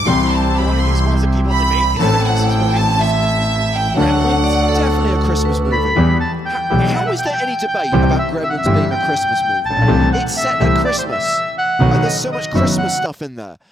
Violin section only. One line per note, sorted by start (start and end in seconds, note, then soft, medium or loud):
0.08 0.32 C6 medium
0.33 0.56 A5 medium
0.57 0.81 B5 medium
0.81 1.05 C6 medium
1.53 1.98 B5 medium
2.02 2.26 A5 loud
2.27 2.50 F#5 medium
2.50 2.74 G5 medium
2.75 2.99 A5 medium
3.01 3.73 E5 medium
3.75 3.98 G5 medium
3.98 5.42 F#5 medium